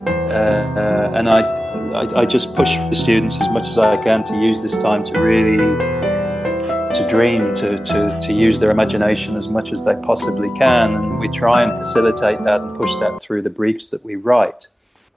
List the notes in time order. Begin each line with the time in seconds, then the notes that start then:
0.07 E2 C5
0.48 C3
0.90 F#3
1.31 F#4 E5
1.74 A3
2.16 F#3
2.57 E2 F#5
2.99 C3
3.41 F#3 G5
3.83 F#4 A5
4.29 A3
4.72 F#3 A4
5.14 E2 B4
5.37 A4
5.59 B2 B4
5.80 C5
6.02 G3 D5
6.45 E4 C5
6.69 E5
6.90 B3 D5
7.14 C5
7.39 G3 B4
7.89 E2 E5
8.37 B2
8.84 G3
9.28 E4
9.74 B3
10.22 G3 B4 B5
10.66 E2 C5 C6
11.11 C3
11.54 F#3 E5 E6
11.95 F#4 D5 D6
12.39 A3
12.83 F#3 C5 C6